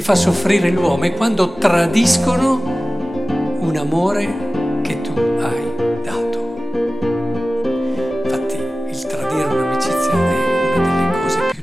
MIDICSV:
0, 0, Header, 1, 3, 480
1, 0, Start_track
1, 0, Key_signature, -1, "major"
1, 0, Tempo, 629591
1, 123, Time_signature, 4, 2, 24, 8
1, 2522, Tempo, 622407
1, 8857, End_track
2, 0, Start_track
2, 0, Title_t, "Trumpet"
2, 0, Program_c, 0, 56
2, 7094, Note_on_c, 0, 67, 46
2, 7159, Note_on_c, 0, 69, 48
2, 7170, Note_off_c, 0, 67, 0
2, 7206, Note_on_c, 0, 67, 49
2, 7218, Note_off_c, 0, 69, 0
2, 7267, Note_on_c, 0, 69, 50
2, 7278, Note_off_c, 0, 67, 0
2, 7321, Note_on_c, 0, 67, 58
2, 7333, Note_off_c, 0, 69, 0
2, 7582, Note_on_c, 0, 74, 60
2, 7593, Note_off_c, 0, 67, 0
2, 7801, Note_on_c, 0, 72, 78
2, 7812, Note_off_c, 0, 74, 0
2, 8288, Note_on_c, 0, 67, 65
2, 8299, Note_off_c, 0, 72, 0
2, 8541, Note_on_c, 0, 69, 67
2, 8552, Note_off_c, 0, 67, 0
2, 8767, Note_on_c, 0, 72, 80
2, 8779, Note_off_c, 0, 69, 0
2, 8857, Note_off_c, 0, 72, 0
2, 8857, End_track
3, 0, Start_track
3, 0, Title_t, "Nylon-string guitar"
3, 0, Program_c, 1, 24
3, 111, Note_on_c, 1, 41, 55
3, 111, Note_on_c, 1, 53, 57
3, 112, Note_on_c, 1, 57, 50
3, 114, Note_on_c, 1, 60, 56
3, 115, Note_on_c, 1, 67, 54
3, 119, Note_on_c, 1, 65, 55
3, 222, Note_off_c, 1, 65, 0
3, 231, Note_on_c, 1, 65, 43
3, 232, Note_off_c, 1, 60, 0
3, 232, Note_off_c, 1, 67, 0
3, 237, Note_off_c, 1, 57, 0
3, 241, Note_on_c, 1, 60, 36
3, 241, Note_on_c, 1, 67, 37
3, 246, Note_on_c, 1, 57, 28
3, 247, Note_off_c, 1, 41, 0
3, 247, Note_off_c, 1, 53, 0
3, 349, Note_off_c, 1, 60, 0
3, 351, Note_off_c, 1, 57, 0
3, 357, Note_off_c, 1, 67, 0
3, 359, Note_off_c, 1, 65, 0
3, 359, Note_on_c, 1, 60, 47
3, 360, Note_on_c, 1, 57, 46
3, 366, Note_on_c, 1, 67, 47
3, 368, Note_on_c, 1, 65, 47
3, 462, Note_off_c, 1, 65, 0
3, 466, Note_off_c, 1, 67, 0
3, 471, Note_off_c, 1, 60, 0
3, 471, Note_on_c, 1, 65, 36
3, 474, Note_off_c, 1, 57, 0
3, 475, Note_on_c, 1, 67, 32
3, 480, Note_on_c, 1, 60, 36
3, 483, Note_on_c, 1, 57, 31
3, 575, Note_off_c, 1, 57, 0
3, 577, Note_off_c, 1, 60, 0
3, 580, Note_off_c, 1, 67, 0
3, 581, Note_off_c, 1, 65, 0
3, 583, Note_on_c, 1, 53, 55
3, 584, Note_on_c, 1, 41, 55
3, 584, Note_on_c, 1, 57, 53
3, 586, Note_on_c, 1, 60, 58
3, 589, Note_on_c, 1, 67, 61
3, 590, Note_on_c, 1, 65, 65
3, 698, Note_off_c, 1, 65, 0
3, 702, Note_off_c, 1, 67, 0
3, 707, Note_on_c, 1, 65, 37
3, 708, Note_off_c, 1, 60, 0
3, 711, Note_on_c, 1, 67, 39
3, 713, Note_off_c, 1, 57, 0
3, 717, Note_on_c, 1, 60, 35
3, 723, Note_off_c, 1, 41, 0
3, 723, Note_off_c, 1, 53, 0
3, 723, Note_on_c, 1, 57, 34
3, 837, Note_off_c, 1, 57, 0
3, 842, Note_off_c, 1, 60, 0
3, 843, Note_off_c, 1, 67, 0
3, 846, Note_on_c, 1, 57, 40
3, 850, Note_off_c, 1, 65, 0
3, 851, Note_on_c, 1, 60, 36
3, 852, Note_on_c, 1, 67, 39
3, 859, Note_on_c, 1, 65, 36
3, 1185, Note_off_c, 1, 65, 0
3, 1194, Note_off_c, 1, 67, 0
3, 1194, Note_on_c, 1, 65, 40
3, 1196, Note_off_c, 1, 60, 0
3, 1199, Note_off_c, 1, 57, 0
3, 1203, Note_on_c, 1, 67, 35
3, 1205, Note_on_c, 1, 60, 36
3, 1209, Note_on_c, 1, 57, 30
3, 1314, Note_off_c, 1, 57, 0
3, 1323, Note_on_c, 1, 57, 35
3, 1324, Note_off_c, 1, 60, 0
3, 1324, Note_off_c, 1, 67, 0
3, 1329, Note_off_c, 1, 65, 0
3, 1333, Note_on_c, 1, 60, 40
3, 1333, Note_on_c, 1, 67, 40
3, 1338, Note_on_c, 1, 65, 43
3, 1429, Note_off_c, 1, 65, 0
3, 1430, Note_off_c, 1, 67, 0
3, 1437, Note_off_c, 1, 60, 0
3, 1439, Note_on_c, 1, 65, 31
3, 1439, Note_on_c, 1, 67, 34
3, 1441, Note_off_c, 1, 57, 0
3, 1446, Note_on_c, 1, 60, 31
3, 1450, Note_on_c, 1, 57, 31
3, 1541, Note_off_c, 1, 57, 0
3, 1541, Note_off_c, 1, 60, 0
3, 1543, Note_off_c, 1, 67, 0
3, 1544, Note_on_c, 1, 41, 54
3, 1546, Note_off_c, 1, 65, 0
3, 1548, Note_on_c, 1, 53, 51
3, 1550, Note_on_c, 1, 57, 48
3, 1550, Note_on_c, 1, 60, 54
3, 1552, Note_on_c, 1, 67, 56
3, 1555, Note_on_c, 1, 65, 60
3, 1800, Note_off_c, 1, 57, 0
3, 1805, Note_off_c, 1, 60, 0
3, 1809, Note_off_c, 1, 67, 0
3, 1809, Note_on_c, 1, 57, 40
3, 1812, Note_off_c, 1, 65, 0
3, 1813, Note_off_c, 1, 41, 0
3, 1814, Note_on_c, 1, 60, 49
3, 1815, Note_off_c, 1, 53, 0
3, 1818, Note_on_c, 1, 67, 50
3, 1821, Note_on_c, 1, 65, 52
3, 2017, Note_off_c, 1, 57, 0
3, 2025, Note_off_c, 1, 60, 0
3, 2025, Note_on_c, 1, 50, 52
3, 2026, Note_off_c, 1, 65, 0
3, 2026, Note_on_c, 1, 57, 56
3, 2028, Note_on_c, 1, 62, 50
3, 2033, Note_off_c, 1, 67, 0
3, 2036, Note_on_c, 1, 60, 52
3, 2036, Note_on_c, 1, 65, 64
3, 2274, Note_off_c, 1, 57, 0
3, 2279, Note_off_c, 1, 62, 0
3, 2283, Note_off_c, 1, 60, 0
3, 2283, Note_on_c, 1, 57, 45
3, 2286, Note_off_c, 1, 65, 0
3, 2288, Note_on_c, 1, 62, 47
3, 2293, Note_off_c, 1, 50, 0
3, 2293, Note_on_c, 1, 60, 47
3, 2295, Note_on_c, 1, 65, 49
3, 2384, Note_off_c, 1, 65, 0
3, 2393, Note_on_c, 1, 65, 47
3, 2394, Note_off_c, 1, 60, 0
3, 2400, Note_off_c, 1, 62, 0
3, 2402, Note_off_c, 1, 57, 0
3, 2403, Note_on_c, 1, 60, 41
3, 2409, Note_on_c, 1, 62, 34
3, 2500, Note_off_c, 1, 62, 0
3, 2501, Note_off_c, 1, 60, 0
3, 2505, Note_off_c, 1, 65, 0
3, 2506, Note_on_c, 1, 50, 63
3, 2506, Note_on_c, 1, 57, 60
3, 2509, Note_on_c, 1, 62, 67
3, 2510, Note_on_c, 1, 60, 64
3, 2515, Note_on_c, 1, 65, 63
3, 2628, Note_off_c, 1, 65, 0
3, 2633, Note_off_c, 1, 60, 0
3, 2637, Note_on_c, 1, 65, 35
3, 2638, Note_off_c, 1, 62, 0
3, 2642, Note_on_c, 1, 60, 34
3, 2644, Note_off_c, 1, 50, 0
3, 2644, Note_off_c, 1, 57, 0
3, 2647, Note_on_c, 1, 62, 30
3, 2763, Note_off_c, 1, 62, 0
3, 2765, Note_off_c, 1, 60, 0
3, 2768, Note_on_c, 1, 57, 41
3, 2770, Note_off_c, 1, 65, 0
3, 2773, Note_on_c, 1, 62, 38
3, 2774, Note_on_c, 1, 60, 46
3, 2779, Note_on_c, 1, 65, 46
3, 3113, Note_off_c, 1, 65, 0
3, 3122, Note_off_c, 1, 60, 0
3, 3122, Note_on_c, 1, 65, 37
3, 3125, Note_off_c, 1, 57, 0
3, 3127, Note_off_c, 1, 62, 0
3, 3132, Note_on_c, 1, 60, 33
3, 3138, Note_on_c, 1, 62, 33
3, 3243, Note_off_c, 1, 62, 0
3, 3250, Note_off_c, 1, 60, 0
3, 3251, Note_off_c, 1, 65, 0
3, 3252, Note_on_c, 1, 57, 45
3, 3253, Note_on_c, 1, 62, 50
3, 3259, Note_on_c, 1, 60, 44
3, 3260, Note_on_c, 1, 65, 41
3, 3351, Note_off_c, 1, 65, 0
3, 3356, Note_off_c, 1, 60, 0
3, 3359, Note_off_c, 1, 62, 0
3, 3361, Note_on_c, 1, 65, 41
3, 3365, Note_on_c, 1, 60, 38
3, 3367, Note_off_c, 1, 57, 0
3, 3368, Note_on_c, 1, 62, 28
3, 3466, Note_off_c, 1, 62, 0
3, 3468, Note_off_c, 1, 60, 0
3, 3470, Note_on_c, 1, 50, 56
3, 3471, Note_on_c, 1, 57, 53
3, 3473, Note_off_c, 1, 65, 0
3, 3475, Note_on_c, 1, 62, 61
3, 3477, Note_on_c, 1, 60, 61
3, 3482, Note_on_c, 1, 65, 57
3, 3721, Note_off_c, 1, 57, 0
3, 3724, Note_off_c, 1, 62, 0
3, 3730, Note_off_c, 1, 60, 0
3, 3730, Note_on_c, 1, 57, 48
3, 3733, Note_off_c, 1, 50, 0
3, 3733, Note_on_c, 1, 62, 52
3, 3734, Note_off_c, 1, 65, 0
3, 3740, Note_on_c, 1, 60, 48
3, 3743, Note_on_c, 1, 65, 56
3, 3947, Note_off_c, 1, 57, 0
3, 3948, Note_off_c, 1, 62, 0
3, 3948, Note_off_c, 1, 65, 0
3, 3950, Note_on_c, 1, 58, 68
3, 3952, Note_on_c, 1, 46, 55
3, 3954, Note_off_c, 1, 60, 0
3, 3957, Note_on_c, 1, 62, 65
3, 3957, Note_on_c, 1, 65, 74
3, 3958, Note_on_c, 1, 70, 63
3, 4201, Note_off_c, 1, 58, 0
3, 4207, Note_off_c, 1, 62, 0
3, 4209, Note_off_c, 1, 65, 0
3, 4211, Note_off_c, 1, 46, 0
3, 4211, Note_on_c, 1, 58, 53
3, 4214, Note_off_c, 1, 70, 0
3, 4216, Note_on_c, 1, 62, 47
3, 4218, Note_on_c, 1, 65, 51
3, 4222, Note_on_c, 1, 70, 52
3, 4312, Note_off_c, 1, 70, 0
3, 4320, Note_off_c, 1, 65, 0
3, 4321, Note_off_c, 1, 58, 0
3, 4321, Note_on_c, 1, 70, 41
3, 4324, Note_off_c, 1, 62, 0
3, 4330, Note_on_c, 1, 65, 40
3, 4337, Note_on_c, 1, 62, 35
3, 4424, Note_off_c, 1, 65, 0
3, 4426, Note_off_c, 1, 62, 0
3, 4429, Note_off_c, 1, 70, 0
3, 4429, Note_on_c, 1, 46, 63
3, 4430, Note_on_c, 1, 58, 59
3, 4433, Note_on_c, 1, 65, 74
3, 4436, Note_on_c, 1, 62, 58
3, 4438, Note_on_c, 1, 70, 67
3, 4552, Note_off_c, 1, 70, 0
3, 4558, Note_off_c, 1, 65, 0
3, 4560, Note_off_c, 1, 46, 0
3, 4560, Note_off_c, 1, 58, 0
3, 4561, Note_off_c, 1, 62, 0
3, 4561, Note_on_c, 1, 70, 34
3, 4568, Note_on_c, 1, 65, 36
3, 4570, Note_on_c, 1, 62, 31
3, 4680, Note_off_c, 1, 62, 0
3, 4683, Note_off_c, 1, 65, 0
3, 4686, Note_on_c, 1, 58, 44
3, 4689, Note_on_c, 1, 62, 39
3, 4690, Note_off_c, 1, 70, 0
3, 4692, Note_on_c, 1, 65, 49
3, 4700, Note_on_c, 1, 70, 43
3, 5026, Note_off_c, 1, 70, 0
3, 5031, Note_off_c, 1, 65, 0
3, 5035, Note_on_c, 1, 70, 39
3, 5036, Note_off_c, 1, 58, 0
3, 5038, Note_off_c, 1, 62, 0
3, 5041, Note_on_c, 1, 65, 34
3, 5047, Note_on_c, 1, 62, 35
3, 5162, Note_off_c, 1, 62, 0
3, 5163, Note_on_c, 1, 58, 39
3, 5164, Note_off_c, 1, 65, 0
3, 5166, Note_off_c, 1, 70, 0
3, 5171, Note_on_c, 1, 62, 39
3, 5173, Note_on_c, 1, 65, 49
3, 5176, Note_on_c, 1, 70, 47
3, 5260, Note_off_c, 1, 70, 0
3, 5268, Note_off_c, 1, 65, 0
3, 5269, Note_on_c, 1, 70, 39
3, 5273, Note_off_c, 1, 62, 0
3, 5274, Note_off_c, 1, 58, 0
3, 5278, Note_on_c, 1, 65, 33
3, 5282, Note_on_c, 1, 62, 38
3, 5378, Note_off_c, 1, 62, 0
3, 5378, Note_off_c, 1, 65, 0
3, 5382, Note_off_c, 1, 70, 0
3, 5383, Note_on_c, 1, 46, 59
3, 5383, Note_on_c, 1, 58, 55
3, 5387, Note_on_c, 1, 62, 64
3, 5387, Note_on_c, 1, 65, 62
3, 5390, Note_on_c, 1, 70, 56
3, 5625, Note_off_c, 1, 58, 0
3, 5630, Note_off_c, 1, 62, 0
3, 5634, Note_on_c, 1, 58, 56
3, 5637, Note_off_c, 1, 65, 0
3, 5639, Note_off_c, 1, 70, 0
3, 5639, Note_on_c, 1, 62, 49
3, 5642, Note_off_c, 1, 46, 0
3, 5647, Note_on_c, 1, 65, 50
3, 5648, Note_on_c, 1, 70, 53
3, 5858, Note_off_c, 1, 58, 0
3, 5861, Note_off_c, 1, 62, 0
3, 5863, Note_off_c, 1, 65, 0
3, 5864, Note_on_c, 1, 60, 57
3, 5865, Note_off_c, 1, 70, 0
3, 5865, Note_on_c, 1, 64, 57
3, 5866, Note_on_c, 1, 67, 55
3, 5869, Note_on_c, 1, 74, 66
3, 6102, Note_off_c, 1, 60, 0
3, 6110, Note_off_c, 1, 64, 0
3, 6111, Note_off_c, 1, 67, 0
3, 6111, Note_on_c, 1, 60, 47
3, 6115, Note_off_c, 1, 74, 0
3, 6119, Note_on_c, 1, 64, 56
3, 6120, Note_on_c, 1, 67, 47
3, 6124, Note_on_c, 1, 74, 58
3, 6213, Note_off_c, 1, 74, 0
3, 6219, Note_off_c, 1, 67, 0
3, 6222, Note_on_c, 1, 74, 42
3, 6227, Note_off_c, 1, 60, 0
3, 6227, Note_off_c, 1, 64, 0
3, 6229, Note_on_c, 1, 67, 33
3, 6236, Note_on_c, 1, 64, 34
3, 6321, Note_off_c, 1, 64, 0
3, 6324, Note_off_c, 1, 67, 0
3, 6326, Note_off_c, 1, 74, 0
3, 6328, Note_on_c, 1, 60, 59
3, 6331, Note_on_c, 1, 64, 58
3, 6333, Note_on_c, 1, 67, 63
3, 6335, Note_on_c, 1, 74, 66
3, 6447, Note_off_c, 1, 74, 0
3, 6454, Note_off_c, 1, 67, 0
3, 6457, Note_on_c, 1, 74, 38
3, 6459, Note_off_c, 1, 64, 0
3, 6463, Note_on_c, 1, 67, 29
3, 6465, Note_off_c, 1, 60, 0
3, 6469, Note_on_c, 1, 64, 32
3, 6579, Note_off_c, 1, 64, 0
3, 6585, Note_off_c, 1, 67, 0
3, 6587, Note_on_c, 1, 60, 36
3, 6588, Note_off_c, 1, 74, 0
3, 6589, Note_on_c, 1, 64, 41
3, 6594, Note_on_c, 1, 67, 40
3, 6597, Note_on_c, 1, 74, 40
3, 6937, Note_off_c, 1, 74, 0
3, 6947, Note_off_c, 1, 67, 0
3, 6947, Note_on_c, 1, 74, 37
3, 6948, Note_off_c, 1, 60, 0
3, 6949, Note_off_c, 1, 64, 0
3, 6957, Note_on_c, 1, 67, 32
3, 6959, Note_on_c, 1, 64, 29
3, 7072, Note_off_c, 1, 64, 0
3, 7074, Note_on_c, 1, 60, 42
3, 7076, Note_off_c, 1, 67, 0
3, 7078, Note_off_c, 1, 74, 0
3, 7082, Note_on_c, 1, 64, 39
3, 7086, Note_on_c, 1, 67, 51
3, 7088, Note_on_c, 1, 74, 48
3, 7177, Note_off_c, 1, 74, 0
3, 7186, Note_off_c, 1, 67, 0
3, 7186, Note_on_c, 1, 74, 36
3, 7192, Note_off_c, 1, 64, 0
3, 7194, Note_off_c, 1, 60, 0
3, 7195, Note_on_c, 1, 67, 36
3, 7201, Note_on_c, 1, 64, 30
3, 7290, Note_off_c, 1, 64, 0
3, 7295, Note_off_c, 1, 67, 0
3, 7299, Note_off_c, 1, 74, 0
3, 7299, Note_on_c, 1, 64, 65
3, 7300, Note_on_c, 1, 60, 58
3, 7304, Note_on_c, 1, 67, 58
3, 7308, Note_on_c, 1, 74, 56
3, 7552, Note_off_c, 1, 60, 0
3, 7557, Note_off_c, 1, 64, 0
3, 7561, Note_on_c, 1, 60, 51
3, 7562, Note_off_c, 1, 67, 0
3, 7566, Note_off_c, 1, 74, 0
3, 7566, Note_on_c, 1, 64, 49
3, 7571, Note_on_c, 1, 67, 44
3, 7575, Note_on_c, 1, 74, 47
3, 7768, Note_off_c, 1, 60, 0
3, 7771, Note_off_c, 1, 67, 0
3, 7773, Note_on_c, 1, 41, 59
3, 7774, Note_off_c, 1, 64, 0
3, 7777, Note_on_c, 1, 53, 65
3, 7777, Note_on_c, 1, 57, 60
3, 7777, Note_on_c, 1, 60, 61
3, 7780, Note_on_c, 1, 67, 61
3, 7783, Note_off_c, 1, 74, 0
3, 7786, Note_on_c, 1, 65, 56
3, 7894, Note_off_c, 1, 65, 0
3, 7902, Note_off_c, 1, 67, 0
3, 7903, Note_on_c, 1, 65, 43
3, 7904, Note_off_c, 1, 60, 0
3, 7910, Note_off_c, 1, 57, 0
3, 7912, Note_on_c, 1, 67, 42
3, 7913, Note_on_c, 1, 60, 34
3, 7915, Note_off_c, 1, 41, 0
3, 7918, Note_off_c, 1, 53, 0
3, 7919, Note_on_c, 1, 57, 32
3, 8027, Note_off_c, 1, 57, 0
3, 8033, Note_off_c, 1, 60, 0
3, 8034, Note_off_c, 1, 67, 0
3, 8037, Note_on_c, 1, 57, 49
3, 8040, Note_off_c, 1, 65, 0
3, 8042, Note_on_c, 1, 60, 57
3, 8044, Note_on_c, 1, 67, 50
3, 8049, Note_on_c, 1, 65, 58
3, 8140, Note_off_c, 1, 65, 0
3, 8142, Note_off_c, 1, 67, 0
3, 8149, Note_on_c, 1, 65, 40
3, 8150, Note_off_c, 1, 60, 0
3, 8151, Note_on_c, 1, 67, 36
3, 8153, Note_off_c, 1, 57, 0
3, 8159, Note_on_c, 1, 60, 38
3, 8162, Note_on_c, 1, 57, 39
3, 8253, Note_off_c, 1, 57, 0
3, 8256, Note_off_c, 1, 60, 0
3, 8258, Note_on_c, 1, 41, 56
3, 8259, Note_off_c, 1, 67, 0
3, 8261, Note_off_c, 1, 65, 0
3, 8262, Note_on_c, 1, 57, 57
3, 8263, Note_on_c, 1, 53, 62
3, 8265, Note_on_c, 1, 60, 63
3, 8268, Note_on_c, 1, 67, 68
3, 8270, Note_on_c, 1, 65, 68
3, 8512, Note_off_c, 1, 57, 0
3, 8516, Note_off_c, 1, 60, 0
3, 8521, Note_off_c, 1, 67, 0
3, 8521, Note_on_c, 1, 57, 37
3, 8525, Note_on_c, 1, 60, 38
3, 8526, Note_off_c, 1, 65, 0
3, 8529, Note_off_c, 1, 41, 0
3, 8530, Note_on_c, 1, 67, 41
3, 8531, Note_off_c, 1, 53, 0
3, 8535, Note_on_c, 1, 65, 37
3, 8620, Note_off_c, 1, 65, 0
3, 8629, Note_off_c, 1, 67, 0
3, 8629, Note_on_c, 1, 65, 49
3, 8630, Note_off_c, 1, 60, 0
3, 8635, Note_off_c, 1, 57, 0
3, 8638, Note_on_c, 1, 67, 45
3, 8640, Note_on_c, 1, 60, 37
3, 8644, Note_on_c, 1, 57, 37
3, 8724, Note_off_c, 1, 57, 0
3, 8730, Note_off_c, 1, 60, 0
3, 8730, Note_off_c, 1, 67, 0
3, 8734, Note_on_c, 1, 57, 42
3, 8735, Note_off_c, 1, 65, 0
3, 8739, Note_on_c, 1, 60, 46
3, 8739, Note_on_c, 1, 67, 59
3, 8744, Note_on_c, 1, 65, 50
3, 8857, Note_off_c, 1, 57, 0
3, 8857, Note_off_c, 1, 60, 0
3, 8857, Note_off_c, 1, 65, 0
3, 8857, Note_off_c, 1, 67, 0
3, 8857, End_track
0, 0, End_of_file